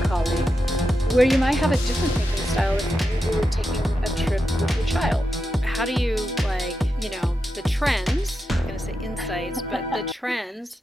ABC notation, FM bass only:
X:1
M:4/4
L:1/16
Q:1/4=142
K:Ephr
V:1 name="FM bass" clef=bass
z F,,, F,,, F,,, z F,,, F,,, F,,, z F,,, F,,, F,,, z G,,, F,,, F,, | z E,,, E,,, E,,, z E,,, E,,, E,,, z E,,, E,,, E,, z E,,, E,,, E,,, | z E,,, E,,, E,,, z E,,, E,,, E,,, z E,,, E,,, E,, z E,,, E,,, E,,, | z16 |
z16 | E,,,2 z12 z2 |]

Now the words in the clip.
colleague where you might have a different thinking style if you were taking a trip with your child how do you like you know the trends i'm not going to say insights but the trends